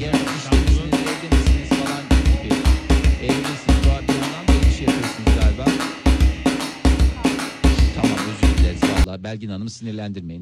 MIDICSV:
0, 0, Header, 1, 2, 480
1, 0, Start_track
1, 0, Tempo, 395257
1, 1779, Time_signature, 4, 2, 24, 8
1, 10979, End_track
2, 0, Start_track
2, 0, Title_t, "Drums"
2, 155, Note_on_c, 9, 54, 60
2, 161, Note_on_c, 9, 53, 63
2, 164, Note_on_c, 9, 38, 120
2, 276, Note_off_c, 9, 54, 0
2, 282, Note_off_c, 9, 53, 0
2, 285, Note_off_c, 9, 38, 0
2, 334, Note_on_c, 9, 39, 92
2, 334, Note_on_c, 9, 54, 88
2, 342, Note_on_c, 9, 53, 74
2, 456, Note_off_c, 9, 39, 0
2, 456, Note_off_c, 9, 54, 0
2, 463, Note_off_c, 9, 53, 0
2, 633, Note_on_c, 9, 38, 121
2, 633, Note_on_c, 9, 53, 69
2, 638, Note_on_c, 9, 36, 105
2, 655, Note_on_c, 9, 54, 47
2, 755, Note_off_c, 9, 38, 0
2, 755, Note_off_c, 9, 53, 0
2, 760, Note_off_c, 9, 36, 0
2, 776, Note_off_c, 9, 54, 0
2, 806, Note_on_c, 9, 53, 69
2, 819, Note_on_c, 9, 36, 127
2, 819, Note_on_c, 9, 54, 75
2, 927, Note_off_c, 9, 53, 0
2, 940, Note_off_c, 9, 54, 0
2, 941, Note_off_c, 9, 36, 0
2, 1114, Note_on_c, 9, 53, 68
2, 1125, Note_on_c, 9, 38, 127
2, 1138, Note_on_c, 9, 54, 56
2, 1236, Note_off_c, 9, 53, 0
2, 1246, Note_off_c, 9, 38, 0
2, 1260, Note_off_c, 9, 54, 0
2, 1297, Note_on_c, 9, 53, 84
2, 1302, Note_on_c, 9, 39, 94
2, 1302, Note_on_c, 9, 54, 100
2, 1418, Note_off_c, 9, 53, 0
2, 1424, Note_off_c, 9, 39, 0
2, 1424, Note_off_c, 9, 54, 0
2, 1600, Note_on_c, 9, 36, 93
2, 1601, Note_on_c, 9, 53, 71
2, 1602, Note_on_c, 9, 38, 123
2, 1617, Note_on_c, 9, 54, 55
2, 1722, Note_off_c, 9, 36, 0
2, 1723, Note_off_c, 9, 38, 0
2, 1723, Note_off_c, 9, 53, 0
2, 1738, Note_off_c, 9, 54, 0
2, 1778, Note_on_c, 9, 53, 95
2, 1780, Note_on_c, 9, 36, 127
2, 1788, Note_on_c, 9, 54, 75
2, 1900, Note_off_c, 9, 53, 0
2, 1901, Note_off_c, 9, 36, 0
2, 1909, Note_off_c, 9, 54, 0
2, 2078, Note_on_c, 9, 53, 59
2, 2081, Note_on_c, 9, 38, 117
2, 2100, Note_on_c, 9, 54, 60
2, 2199, Note_off_c, 9, 53, 0
2, 2202, Note_off_c, 9, 38, 0
2, 2222, Note_off_c, 9, 54, 0
2, 2260, Note_on_c, 9, 53, 68
2, 2270, Note_on_c, 9, 39, 94
2, 2270, Note_on_c, 9, 54, 90
2, 2382, Note_off_c, 9, 53, 0
2, 2391, Note_off_c, 9, 39, 0
2, 2391, Note_off_c, 9, 54, 0
2, 2560, Note_on_c, 9, 38, 113
2, 2560, Note_on_c, 9, 53, 63
2, 2561, Note_on_c, 9, 36, 105
2, 2573, Note_on_c, 9, 54, 49
2, 2682, Note_off_c, 9, 36, 0
2, 2682, Note_off_c, 9, 38, 0
2, 2682, Note_off_c, 9, 53, 0
2, 2695, Note_off_c, 9, 54, 0
2, 2731, Note_on_c, 9, 53, 70
2, 2741, Note_on_c, 9, 36, 119
2, 2752, Note_on_c, 9, 54, 77
2, 2852, Note_off_c, 9, 53, 0
2, 2862, Note_off_c, 9, 36, 0
2, 2874, Note_off_c, 9, 54, 0
2, 3036, Note_on_c, 9, 53, 71
2, 3046, Note_on_c, 9, 38, 127
2, 3065, Note_on_c, 9, 54, 56
2, 3157, Note_off_c, 9, 53, 0
2, 3168, Note_off_c, 9, 38, 0
2, 3187, Note_off_c, 9, 54, 0
2, 3220, Note_on_c, 9, 53, 86
2, 3223, Note_on_c, 9, 36, 100
2, 3225, Note_on_c, 9, 39, 98
2, 3225, Note_on_c, 9, 54, 88
2, 3341, Note_off_c, 9, 53, 0
2, 3345, Note_off_c, 9, 36, 0
2, 3346, Note_off_c, 9, 39, 0
2, 3346, Note_off_c, 9, 54, 0
2, 3518, Note_on_c, 9, 36, 90
2, 3524, Note_on_c, 9, 38, 118
2, 3524, Note_on_c, 9, 53, 72
2, 3539, Note_on_c, 9, 54, 56
2, 3640, Note_off_c, 9, 36, 0
2, 3645, Note_off_c, 9, 53, 0
2, 3646, Note_off_c, 9, 38, 0
2, 3660, Note_off_c, 9, 54, 0
2, 3692, Note_on_c, 9, 53, 87
2, 3696, Note_on_c, 9, 36, 115
2, 3722, Note_on_c, 9, 54, 73
2, 3814, Note_off_c, 9, 53, 0
2, 3818, Note_off_c, 9, 36, 0
2, 3843, Note_off_c, 9, 54, 0
2, 3995, Note_on_c, 9, 53, 64
2, 3997, Note_on_c, 9, 38, 110
2, 4017, Note_on_c, 9, 54, 54
2, 4116, Note_off_c, 9, 53, 0
2, 4119, Note_off_c, 9, 38, 0
2, 4138, Note_off_c, 9, 54, 0
2, 4174, Note_on_c, 9, 53, 76
2, 4193, Note_on_c, 9, 39, 83
2, 4193, Note_on_c, 9, 54, 89
2, 4296, Note_off_c, 9, 53, 0
2, 4314, Note_off_c, 9, 39, 0
2, 4314, Note_off_c, 9, 54, 0
2, 4477, Note_on_c, 9, 38, 110
2, 4477, Note_on_c, 9, 53, 63
2, 4479, Note_on_c, 9, 36, 104
2, 4500, Note_on_c, 9, 54, 49
2, 4599, Note_off_c, 9, 38, 0
2, 4599, Note_off_c, 9, 53, 0
2, 4601, Note_off_c, 9, 36, 0
2, 4622, Note_off_c, 9, 54, 0
2, 4641, Note_on_c, 9, 53, 77
2, 4653, Note_on_c, 9, 54, 74
2, 4659, Note_on_c, 9, 36, 121
2, 4763, Note_off_c, 9, 53, 0
2, 4774, Note_off_c, 9, 54, 0
2, 4780, Note_off_c, 9, 36, 0
2, 4955, Note_on_c, 9, 53, 74
2, 4965, Note_on_c, 9, 38, 127
2, 4966, Note_on_c, 9, 54, 55
2, 5076, Note_off_c, 9, 53, 0
2, 5087, Note_off_c, 9, 38, 0
2, 5087, Note_off_c, 9, 54, 0
2, 5135, Note_on_c, 9, 39, 99
2, 5135, Note_on_c, 9, 54, 101
2, 5139, Note_on_c, 9, 53, 87
2, 5257, Note_off_c, 9, 39, 0
2, 5257, Note_off_c, 9, 54, 0
2, 5260, Note_off_c, 9, 53, 0
2, 5441, Note_on_c, 9, 36, 99
2, 5446, Note_on_c, 9, 38, 112
2, 5446, Note_on_c, 9, 53, 73
2, 5457, Note_on_c, 9, 54, 57
2, 5563, Note_off_c, 9, 36, 0
2, 5567, Note_off_c, 9, 53, 0
2, 5568, Note_off_c, 9, 38, 0
2, 5579, Note_off_c, 9, 54, 0
2, 5618, Note_on_c, 9, 53, 87
2, 5620, Note_on_c, 9, 36, 127
2, 5637, Note_on_c, 9, 54, 67
2, 5739, Note_off_c, 9, 53, 0
2, 5741, Note_off_c, 9, 36, 0
2, 5759, Note_off_c, 9, 54, 0
2, 5920, Note_on_c, 9, 53, 60
2, 5923, Note_on_c, 9, 38, 118
2, 5945, Note_on_c, 9, 54, 56
2, 6041, Note_off_c, 9, 53, 0
2, 6044, Note_off_c, 9, 38, 0
2, 6066, Note_off_c, 9, 54, 0
2, 6100, Note_on_c, 9, 53, 75
2, 6116, Note_on_c, 9, 39, 92
2, 6116, Note_on_c, 9, 54, 90
2, 6222, Note_off_c, 9, 53, 0
2, 6238, Note_off_c, 9, 39, 0
2, 6238, Note_off_c, 9, 54, 0
2, 6397, Note_on_c, 9, 38, 109
2, 6397, Note_on_c, 9, 53, 64
2, 6400, Note_on_c, 9, 36, 108
2, 6412, Note_on_c, 9, 54, 52
2, 6518, Note_off_c, 9, 38, 0
2, 6518, Note_off_c, 9, 53, 0
2, 6521, Note_off_c, 9, 36, 0
2, 6533, Note_off_c, 9, 54, 0
2, 6567, Note_on_c, 9, 53, 71
2, 6567, Note_on_c, 9, 54, 76
2, 6579, Note_on_c, 9, 36, 112
2, 6689, Note_off_c, 9, 53, 0
2, 6689, Note_off_c, 9, 54, 0
2, 6701, Note_off_c, 9, 36, 0
2, 6871, Note_on_c, 9, 53, 70
2, 6882, Note_on_c, 9, 38, 123
2, 6889, Note_on_c, 9, 54, 55
2, 6993, Note_off_c, 9, 53, 0
2, 7003, Note_off_c, 9, 38, 0
2, 7011, Note_off_c, 9, 54, 0
2, 7051, Note_on_c, 9, 39, 95
2, 7051, Note_on_c, 9, 54, 96
2, 7058, Note_on_c, 9, 53, 83
2, 7172, Note_off_c, 9, 39, 0
2, 7172, Note_off_c, 9, 54, 0
2, 7179, Note_off_c, 9, 53, 0
2, 7357, Note_on_c, 9, 36, 94
2, 7361, Note_on_c, 9, 38, 127
2, 7361, Note_on_c, 9, 53, 74
2, 7371, Note_on_c, 9, 54, 56
2, 7479, Note_off_c, 9, 36, 0
2, 7482, Note_off_c, 9, 53, 0
2, 7483, Note_off_c, 9, 38, 0
2, 7492, Note_off_c, 9, 54, 0
2, 7532, Note_on_c, 9, 53, 92
2, 7536, Note_on_c, 9, 36, 127
2, 7551, Note_on_c, 9, 54, 69
2, 7654, Note_off_c, 9, 53, 0
2, 7657, Note_off_c, 9, 36, 0
2, 7672, Note_off_c, 9, 54, 0
2, 7839, Note_on_c, 9, 53, 61
2, 7842, Note_on_c, 9, 38, 127
2, 7854, Note_on_c, 9, 54, 56
2, 7961, Note_off_c, 9, 53, 0
2, 7964, Note_off_c, 9, 38, 0
2, 7976, Note_off_c, 9, 54, 0
2, 8018, Note_on_c, 9, 53, 76
2, 8022, Note_on_c, 9, 39, 90
2, 8022, Note_on_c, 9, 54, 95
2, 8139, Note_off_c, 9, 53, 0
2, 8143, Note_off_c, 9, 39, 0
2, 8143, Note_off_c, 9, 54, 0
2, 8318, Note_on_c, 9, 36, 105
2, 8318, Note_on_c, 9, 38, 122
2, 8318, Note_on_c, 9, 53, 66
2, 8334, Note_on_c, 9, 54, 48
2, 8439, Note_off_c, 9, 36, 0
2, 8439, Note_off_c, 9, 38, 0
2, 8439, Note_off_c, 9, 53, 0
2, 8455, Note_off_c, 9, 54, 0
2, 8487, Note_on_c, 9, 53, 69
2, 8497, Note_on_c, 9, 36, 115
2, 8510, Note_on_c, 9, 54, 82
2, 8608, Note_off_c, 9, 53, 0
2, 8618, Note_off_c, 9, 36, 0
2, 8631, Note_off_c, 9, 54, 0
2, 8791, Note_on_c, 9, 53, 78
2, 8802, Note_on_c, 9, 38, 126
2, 8821, Note_on_c, 9, 54, 57
2, 8913, Note_off_c, 9, 53, 0
2, 8924, Note_off_c, 9, 38, 0
2, 8943, Note_off_c, 9, 54, 0
2, 8973, Note_on_c, 9, 53, 78
2, 8982, Note_on_c, 9, 39, 90
2, 8982, Note_on_c, 9, 54, 94
2, 9094, Note_off_c, 9, 53, 0
2, 9103, Note_off_c, 9, 39, 0
2, 9103, Note_off_c, 9, 54, 0
2, 9276, Note_on_c, 9, 36, 101
2, 9282, Note_on_c, 9, 38, 123
2, 9282, Note_on_c, 9, 53, 72
2, 9293, Note_on_c, 9, 54, 57
2, 9398, Note_off_c, 9, 36, 0
2, 9403, Note_off_c, 9, 53, 0
2, 9404, Note_off_c, 9, 38, 0
2, 9415, Note_off_c, 9, 54, 0
2, 9454, Note_on_c, 9, 53, 93
2, 9455, Note_on_c, 9, 36, 127
2, 9470, Note_on_c, 9, 54, 68
2, 9576, Note_off_c, 9, 53, 0
2, 9577, Note_off_c, 9, 36, 0
2, 9592, Note_off_c, 9, 54, 0
2, 9756, Note_on_c, 9, 53, 61
2, 9759, Note_on_c, 9, 38, 118
2, 9761, Note_on_c, 9, 54, 52
2, 9877, Note_off_c, 9, 53, 0
2, 9880, Note_off_c, 9, 38, 0
2, 9882, Note_off_c, 9, 54, 0
2, 9933, Note_on_c, 9, 39, 94
2, 9933, Note_on_c, 9, 54, 93
2, 9937, Note_on_c, 9, 53, 74
2, 10054, Note_off_c, 9, 39, 0
2, 10054, Note_off_c, 9, 54, 0
2, 10059, Note_off_c, 9, 53, 0
2, 10236, Note_on_c, 9, 36, 104
2, 10236, Note_on_c, 9, 38, 110
2, 10236, Note_on_c, 9, 53, 63
2, 10242, Note_on_c, 9, 54, 49
2, 10357, Note_off_c, 9, 38, 0
2, 10357, Note_off_c, 9, 53, 0
2, 10358, Note_off_c, 9, 36, 0
2, 10363, Note_off_c, 9, 54, 0
2, 10405, Note_on_c, 9, 54, 75
2, 10411, Note_on_c, 9, 53, 76
2, 10417, Note_on_c, 9, 36, 115
2, 10526, Note_off_c, 9, 54, 0
2, 10532, Note_off_c, 9, 53, 0
2, 10539, Note_off_c, 9, 36, 0
2, 10711, Note_on_c, 9, 53, 74
2, 10720, Note_on_c, 9, 39, 78
2, 10720, Note_on_c, 9, 54, 52
2, 10721, Note_on_c, 9, 38, 127
2, 10832, Note_off_c, 9, 53, 0
2, 10842, Note_off_c, 9, 39, 0
2, 10842, Note_off_c, 9, 54, 0
2, 10843, Note_off_c, 9, 38, 0
2, 10888, Note_on_c, 9, 39, 91
2, 10888, Note_on_c, 9, 54, 96
2, 10900, Note_on_c, 9, 38, 65
2, 10903, Note_on_c, 9, 36, 97
2, 10979, Note_off_c, 9, 36, 0
2, 10979, Note_off_c, 9, 38, 0
2, 10979, Note_off_c, 9, 39, 0
2, 10979, Note_off_c, 9, 54, 0
2, 10979, End_track
0, 0, End_of_file